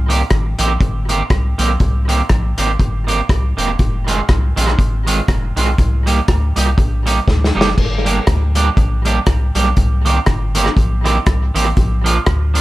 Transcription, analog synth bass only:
Already playing: C2
0.31 G#1
0.59 A#1
0.80 G1
1.30 C2
1.59 B1
1.80 C2
2.30 A#1
2.58 G#1
2.79 G1
3.29 C2
3.57 E1
3.79 F1
4.29 C2
4.57 A#1
4.79 G#1
5.28 F1
5.57 B1
5.79 C2
6.28 D2
6.57 C2
6.78 A#1
7.28 D2
7.56 F#1
7.78 G1
8.27 D2
8.77 A#1
9.27 C2
9.55 B1
9.77 C2
10.27 G1
10.77 A#1
11.27 C2
11.55 A1
11.77 A#1
12.27 D2

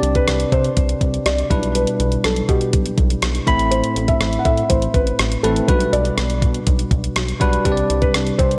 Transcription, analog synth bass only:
0.03 C2
0.28 C2
0.52 C3
0.77 C2
1.01 C2
1.26 C2
1.51 B1
2.00 B1
2.24 B1
2.49 B2
2.73 B1
2.98 B1
3.22 B1
3.47 A1
3.96 A1
4.21 A1
4.45 A2
4.70 A1
4.94 A1
5.19 A1
5.44 A1
5.68 B1
5.93 B1
6.17 B1
6.42 B2
6.67 B1
6.91 B1
7.16 B1
7.41 B1
7.65 C2
7.90 C2
8.14 C2
8.39 C3

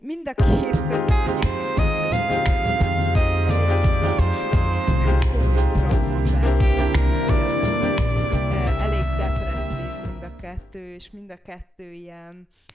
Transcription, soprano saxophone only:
1.11 G#4
1.44 C5
1.79 D#5
2.13 F5
3.16 D#5
3.45 D#5
3.50 D5
4.19 C5
6.61 G4
6.95 A#4
7.30 D5
8.68 E5

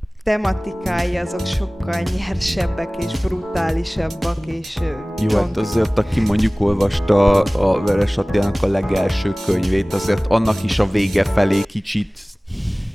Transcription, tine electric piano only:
0.44 F#3 A3 C#4 E4 A4
1.25 F#3 A3 C#4 E4 A4
2.60 F#3 A3 C#4 E4 A4
3.41 F#3 A3 C#4 E4 A4
4.76 E3 G#3 B3 D#4 G#4
5.57 E3 G#3 B3 D#4 G#4
6.92 E3 G#3 B3 D#4 G#4
7.74 E3 G#3 B3 D#4 G#4
8.28 E3 G#3 B3 D#4 C#5
8.82 E3 G#3 B3 D#4 G#4
9.08 F#3 A3 C#4 E4 A4
9.90 F#3 A3 C#4 E4 A4
11.25 F#3 A3 C#4 E4 A4

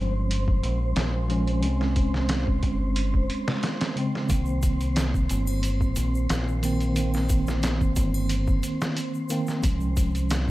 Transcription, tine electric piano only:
Already playing: F3 G#3 C#4
1.28 F3 G#3 C#4
1.60 G#3 C#4
1.66 C4
3.96 C#3 G#3 C4
4.28 D#3 A#3
4.33 C4
6.62 D#3 A#3 C4
6.94 D#3 A#3
7.00 C4
9.29 D#3 A#3 C4
9.61 F3 G#3
9.66 C#4

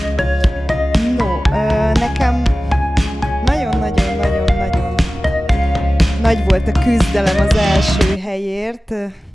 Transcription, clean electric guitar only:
Already playing: D#5
0.19 C#5
0.70 D#5
1.21 B5
1.46 A#5
1.97 G#5
2.22 F5
2.72 G#5
3.22 G#5
3.48 F#5
3.98 F5
4.25 D#5
4.49 F5
5.24 D#5
5.49 F5
7.27 D#5

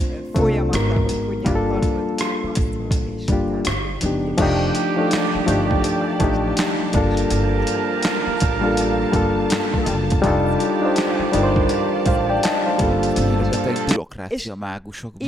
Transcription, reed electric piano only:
Already playing: A3 C4 D4 F4 C5
0.34 A3 C4 D4 F4
0.39 A4
0.71 G#3 B3 D#4 F#4
0.76 A#4
1.45 G3 A#3 D4 F4
1.49 G4
1.55 A4
3.28 G3 A#3 D4 F4
3.33 G4
4.01 F3 B3 D4 D#4
4.06 G4
4.37 F3 A3 D4 D#4
4.42 G4
4.96 F3 A3 D4 D#4
5.01 A4
5.46 F3 A3 D4 D#4
5.51 G4
6.19 F3 A3 D4 D#4
6.24 G4
6.92 G3 A#3 D4 F4
6.97 A4
8.61 G3 A#3 D4 F4
8.66 A4
9.12 G3 A#3 D4 F4
9.16 A4
10.22 G3 D4 D#4 F4
10.27 A4
10.81 G3 D4 D#4 F4
10.86 C5
11.32 G3 D4 D#4 F4
11.37 A#4
11.43 C5
12.07 C5 F5
12.30 D5 G5
12.44 D#5 A5
12.66 C5 F5
12.78 G3 A#3 D4 F4
12.83 A4

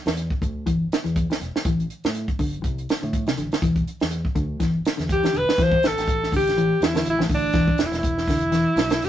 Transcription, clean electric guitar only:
0.42 muted clean electric guitar stroke
0.66 E3
1.04 E3
1.30 muted clean electric guitar stroke
1.40 muted clean electric guitar stroke
1.66 E3
2.39 D3
2.62 muted clean electric guitar stroke
3.02 D3
3.27 C3
3.38 D3
3.62 E3
4.35 D3
4.60 E3
4.97 D3
5.23 E3
5.33 D3
5.59 E3
6.33 D3
6.57 E3
6.94 D3
7.19 E3
7.30 D3
7.54 E3
8.30 D3
8.52 E3

